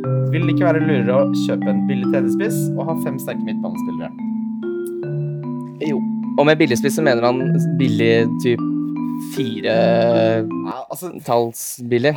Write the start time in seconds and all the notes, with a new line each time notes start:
0.04 C3
0.42 D4
0.81 G3
1.19 D4
1.62 G3
2.04 E4
2.46 D3
2.89 B3
3.32 A3
3.75 B3
4.19 A3
4.63 F4
5.03 D3
5.43 B3
5.84 A3
6.24 B3
6.64 A3
7.01 F4
7.40 E3
7.80 D4
8.18 B3
8.59 D4
8.97 B3
9.37 G4
9.73 F3
10.12 E4
10.51 C4